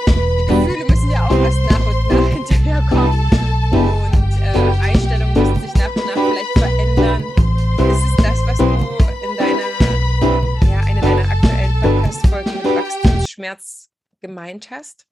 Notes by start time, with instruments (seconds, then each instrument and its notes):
Already playing: string section B4 B5
0.07 fingered electric bass E1, kick, snare, closed hi-hat
0.48 fm electric piano G3 B3 D4 F#4, clean electric guitar D4 G4 B4, closed hi-hat, low conga
0.70 high conga
0.88 fingered electric bass A1, string section C5 C6, kick, closed hi-hat, low conga
1.10 closed hi-hat
1.30 fingered electric bass C2, fm electric piano B3 C4 E4 G4, clean electric guitar E4 G4 C5, closed hi-hat
1.50 closed hi-hat
1.69 fingered electric bass A1, kick, snare, closed hi-hat, high conga
1.91 closed hi-hat
2.10 fingered electric bass B1, fm electric piano B3 C4 E4 G4, clean electric guitar E4 G4 C5, closed hi-hat
2.30 muted clean electric guitar stroke, closed hi-hat, high conga
2.51 fingered electric bass C2, string section A4 A5, kick, closed hi-hat, high conga, low conga
2.91 fingered electric bass C2, fm electric piano B3 D4 E4 G4, clean electric guitar E4 G4 B4, closed hi-hat
3.12 fm electric piano E4 G4, closed hi-hat
3.32 fingered electric bass B1, kick, snare, closed hi-hat
3.72 fingered electric bass F#1, fm electric piano B3 D4 E4 G4, clean electric guitar E4 G4 B4, open hi-hat, high conga, low conga
3.94 muted clean electric guitar stroke
4.13 fingered electric bass G1, string section G4 G5, kick, closed hi-hat, low conga
4.34 closed hi-hat
4.54 fingered electric bass F#1, fm electric piano B3 D4 F#4 A4, clean electric guitar D4 F#4 B4, closed hi-hat
4.74 closed hi-hat
4.93 fingered electric bass B1, kick, snare, closed hi-hat
5.15 closed hi-hat
5.35 fingered electric bass G1, fm electric piano B3 D4 F#4 A4, clean electric guitar D4 F#4 B4, closed hi-hat
5.55 closed hi-hat, high conga
5.75 string section B4 B5, kick, closed hi-hat, low conga
5.96 snare
6.15 clean electric guitar D4 G4 B4, fm electric piano D4 F#4 G4 B4, closed hi-hat
6.36 closed hi-hat
6.56 fingered electric bass B1, kick, snare, closed hi-hat
6.96 clean electric guitar D4 G4 B4, fm electric piano D4 F#4 G4 B4, closed hi-hat, low conga
7.19 high conga
7.37 fingered electric bass A1, string section C5 C6, kick, closed hi-hat, low conga
7.58 closed hi-hat
7.78 fingered electric bass C2, fm electric piano C4 E4 G4 B4, clean electric guitar E4 G4 C5, closed hi-hat
7.98 closed hi-hat
8.17 fingered electric bass A1, kick, snare, closed hi-hat
8.39 closed hi-hat
8.58 fingered electric bass B1, fm electric piano C4 E4 G4 B4, clean electric guitar E4 G4 C5, closed hi-hat
8.79 muted clean electric guitar stroke, closed hi-hat, high conga
9.00 string section B4 B5, kick, closed hi-hat, low conga
9.40 clean electric guitar C4 E4 B4, fm electric piano D4 E4 G4 B4, closed hi-hat
9.61 fm electric piano G4 B4, closed hi-hat
9.80 fingered electric bass B1, kick, snare, closed hi-hat
10.21 clean electric guitar C4 E4 B4, fm electric piano D4 E4 G4 B4, closed hi-hat, low conga
10.43 muted clean electric guitar stroke, high conga
10.61 fingered electric bass G1, string section A4 A5, kick, closed hi-hat, low conga
10.82 closed hi-hat
11.02 fingered electric bass F#1, clean electric guitar D4 F#4 B4, fm electric piano D4 F#4 A4 B4, closed hi-hat
11.23 closed hi-hat
11.43 fingered electric bass B1, kick, snare, closed hi-hat
11.64 closed hi-hat
11.83 fingered electric bass G1, clean electric guitar D4 F#4 B4, fm electric piano D4 F#4 A4 B4, closed hi-hat
12.03 closed hi-hat, high conga
12.24 string section G4 G5, kick, closed hi-hat, low conga
12.46 snare
12.64 clean electric guitar D4 G4 B4, fm electric piano D4 F#4 G4 B4, closed hi-hat
12.85 closed hi-hat
13.05 fingered electric bass E1, kick, snare, closed hi-hat